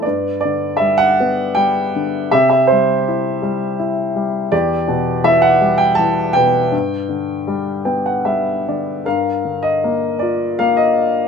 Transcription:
upright piano
0.02 G2 B4 D5
0.41 D3 D5
0.77 E5
0.81 G3
0.98 F#5
1.20 B3
1.55 G3 G5
1.95 D3
2.31 C3 G4 E5
2.50 E5
2.67 C5
2.72 G3
3.08 E4
3.42 G3
3.79 E4
4.16 G3
4.52 E2 G4 D5
4.88 B2
5.24 E3 E5
5.42 F#5
5.61 G3
5.78 G5
5.95 E3 A5
6.33 B2 B4 G5
6.72 G2
7.09 D3
7.47 G3
7.85 B3 G5
8.06 F#5
8.25 G3 E5
8.68 D3 D5
9.05 G2 A#4 F5
9.44 D3
9.63 D#5
9.84 A#3
10.19 F4 D5
10.59 A#3 F5
10.77 D#5

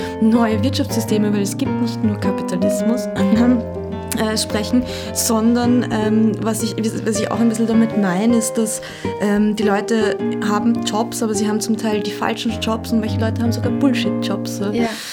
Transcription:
nylon-string guitar
Already playing: F2 A3 C4 A4
0.35 C5
0.50 G2
0.89 A2 A#4
1.07 A#2 D3 G#3 C4
1.65 A#2 A#4
2.03 G#2
2.22 G3 B3 F4 G4 B4
2.62 D#5
2.79 G#3
3.17 G3 C5
3.35 F2 A3 D#4 G4
3.75 G4
3.92 A3
4.32 D#4
4.50 F2 C5
4.88 G4
5.06 A3
5.46 C5
5.63 A#2 A#3 D4 G#4
6.02 G#4
6.60 A#4
7.15 D5
7.34 C3
7.73 D3 C#5
7.91 D#3 D#4 G4
8.30 C5
8.89 A#4
9.05 A#4
9.62 G4
10.01 G4
10.19 A#2 A#3 D4 G#4
10.60 D4
10.76 F4
11.34 G4
11.74 D4
11.92 G#4
12.49 F2 C4 D#4
12.89 D#4
13.06 G2
13.45 G#2
13.63 A#2 A#3 D4 G#4 C5
14.03 D4 G#4 C5
14.60 G#4
14.77 D#3 D#4 G4 C#5

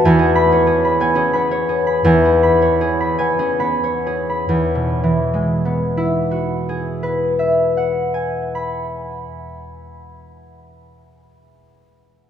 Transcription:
harp
Already playing: G#3 B4
0.05 E2 G#5
0.19 G#4
0.35 B5
0.52 C#5
0.67 G#4
0.84 B5
1.00 B3 G#5
1.15 C#4 G#4
1.33 B3 B5
1.51 C#5
1.69 G#4
1.87 B5
2.04 E2 G#5
2.25 G#4
2.43 B5
2.62 C#5
2.81 G#4
3.00 B5
3.18 B3 G#5
3.39 C#4 G#4
3.59 B3 B5
3.84 C#5
4.07 G#4
4.30 B5
4.49 E2
4.75 B2
5.04 E3
5.34 G#3
5.65 B3
5.97 E4
6.31 F#4
6.69 G#4
7.03 B4
7.39 E5
7.77 F#5
8.14 G#5
8.55 B5

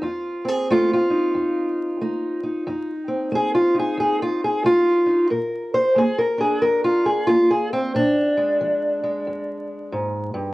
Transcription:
steel-string acoustic guitar
Already playing: C4
0.02 F2 F4
0.45 C4 G#4
0.70 A3 F4
0.93 F4
1.10 D#4
1.35 F2
2.01 A3 D#4
2.43 D#4
2.67 F2 D#4
3.08 C4
3.32 A3 G#4
3.55 F4
3.75 D#4
3.79 G#4
3.97 F2 G#4
4.22 F4
4.44 G#4
4.64 A3 F4
5.06 D#4
5.30 A#2 A#4
5.74 C5
5.96 A#3 G#4
6.18 A#4
6.38 D4 G#4
6.62 F2 A#4
6.84 F4
7.06 G#4
7.27 A#3 F4
7.50 G#4
7.73 C4
7.95 A#2 D4
8.37 G#3
8.61 F3
9.04 G#3
9.27 F2
9.92 G#2
10.34 G2

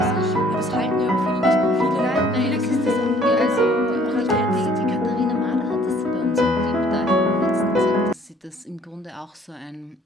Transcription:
grand piano
Already playing: G#2 F#3 F#5
0.17 F#4
0.35 D#3 B5
0.54 D#5
0.73 B3 D#4 F#5
0.91 F#4
1.09 F#3 B5
1.26 D#5
1.43 B3 D#4 E5 F#5
1.63 F#4
1.80 D#3 B5
1.99 D#5
2.15 G#2 D#5
2.35 B3
2.53 D#4
2.71 B3
2.86 A#3 B4
3.06 B3
3.22 D#4 C#5
3.40 B3 B4
3.57 F#4 A#4
3.78 B3
3.95 D#4
4.13 B3
4.29 G#2 G#4
4.48 F#3
4.66 D#4
4.83 B3
5.01 A#3
5.18 B3
5.35 D#4
5.53 B3
5.70 F#4
5.87 B3
6.05 D#4
6.22 B3
6.38 E2 B4
6.56 G#3
6.74 E4
6.91 G#3
7.07 F#3 C#5
7.26 G#3
7.42 E4
7.60 G#3
7.75 F#4 B4
7.94 G#3

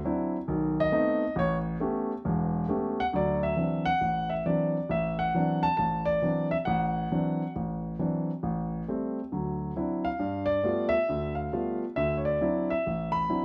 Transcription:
grand piano
0.04 F#3 C4 D4 E4
0.48 B1 D#3
0.80 D#5
0.92 A3 B3 C4 D#4
1.36 A1 C#5
1.80 A3 B3 C#4 G4
2.25 E1 E2
2.69 A3 B3 C#4 G4
3.00 F#5
3.13 D2 F#3 D5
3.43 E5
3.57 E3 F#3 C4 D4
3.85 F#5
4.01 A1
4.30 E5
4.46 E3 F#3 C4 D4 D5
4.89 A1 E5
5.19 F#5
5.34 E3 F#3 C4 D4
5.63 A5
5.77 A1 A5
6.05 D5
6.22 E3 F#3 C4 D4
6.51 E5
6.65 A1 F#5
7.12 E3 F#3 C4 D4
7.56 A1
7.99 E3 F#3 C4 D4
8.43 A1
8.88 G3 A3 C4
9.32 D2 F#3
9.76 F#3 C4 D4 E4
10.05 F5
10.19 G2
10.46 D5
10.63 G3 A3 B3 F4
10.89 E5
11.09 D2
11.35 F5
11.52 G3 A3 B3 F4
11.96 D2 E5
12.17 C#5
12.25 D5
12.41 F#3 C4 D4 E4
12.70 E5
12.87 A1
13.12 B5
13.29 F#3 C4 D4 E4

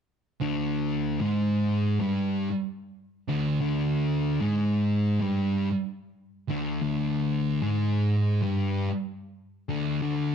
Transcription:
distorted electric guitar
0.41 D2 D3
1.21 G#2 G#3
2.01 G2 G3
3.28 D2 D3
3.60 D2 D3
4.41 G#2 G#3
5.22 G2 G3
6.50 D2 D3
6.82 D2 D3
7.62 G#2 G#3
8.43 G2 G3
9.69 D2 D3
10.02 D2 D3

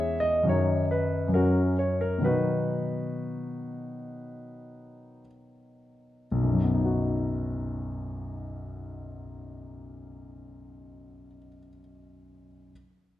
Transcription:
grand piano
Already playing: E2 E3 G#3 C#4 G#4 C#5 E5
0.20 D#5
0.43 F#2 D#3 F#3 D#4
0.49 C#5
0.91 B4
1.28 F#2 F#3
1.34 C#4 F#4 A#4
1.79 C#5
2.01 A#4
2.18 B2 D#3 F#3
2.22 B3 D#4 F#4 B4
6.31 B1
6.42 F#2
6.53 F#3
6.64 B3
6.74 D#4
6.85 F#4

